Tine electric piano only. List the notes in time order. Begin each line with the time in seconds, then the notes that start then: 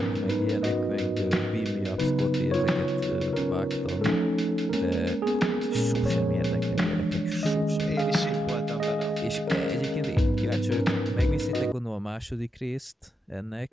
Already playing: G#2 F#3 B3 C#4 D#4 A#4 B4
0.29 D#4 B4
0.63 F#4 D#5
1.99 C#3 F#3 B3 D#4 B4
2.52 F4 C#5
3.33 C#4 A#4
4.02 F3 A3 D#4 A4
4.06 C#4
4.69 G#3 A#3 C#4 A#4
5.22 G#4
5.26 B3
5.72 A#2 G#3 C#4 A#4
6.06 F3 C#5
6.76 E3 G#3 D4
7.43 D#3 G#3 C#4 G#4 D#5
7.97 G#4 F5
8.80 G#4 D#5
9.47 C#4 A#4
10.17 G#2 F#3 B3 D#4 B4
10.71 C#4 A#4
11.20 D#4 B4
11.53 F#4 D#5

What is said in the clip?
Spock, meg ilyenek, meg Beam Me Up, Scotty, ezeket vágtam de sosem érdekel gyerekek, sosem. Én is így voltam vele amúgy. És egyébként kíváncsi vagyok, megnéztétek gondolom a második részt ennek?